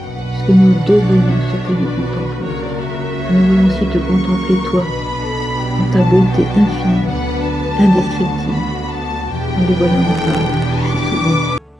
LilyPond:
<<
  \new Staff \with { instrumentName = "Violin section" } { \time 3/4 \key b \minor \tempo 4 = 78 fis''4. e''8 d''8. b'16 | cis''16 d''16 e''4. cis'''4 | b''4. a''8 g''16 a''16 g''16 e''16 | fis''8 a''4. b''8 a''8 |
g''2 d'''4 | }
  \new Staff \with { instrumentName = "Violin section" } { \time 3/4 \key b \minor b'4 d''8 cis''8 b'4 | ais'4 cis''8 b'8 ais'4 | b'8 a'8 g'8 fis'4. | b'4 g'8 fis'4. |
g'8 b'8 a'8 g'8 g'8 b'8 | }
  \new Staff \with { instrumentName = "Harp" } { \time 3/4 \key b \minor <b, fis'>8 b8 d'8 fis'8 d'8 fis8 | cis8 cis'8 fis'8 ais'8 fis'8 ais8 | b,8 b8 d'8 fis'8 d'8 fis8 | d8 d'8 fis'8 b'8 fis'8 b8 |
e,8 b8 d'8 g'8 d'8 b,8 | }
  \new Staff \with { instrumentName = "Viola section" } { \time 3/4 \key b \minor << { fis'2.~ | fis'2. | d'2.~ | d'2. |
d'2. | } \\ { d'2. | ais2. | b2.~ | b2. |
b2. | } >> }
  \new Staff \with { instrumentName = "Cello section" } { \clef bass \time 3/4 \key b \minor b,2. | cis2. | b,2. | d,2. |
e,2. | }
  \new Staff \with { instrumentName = "Double bass section" } { \clef bass \time 3/4 \key b \minor b,,2. | cis,2. | b,,2. | d,2. |
e,,2. | }
>>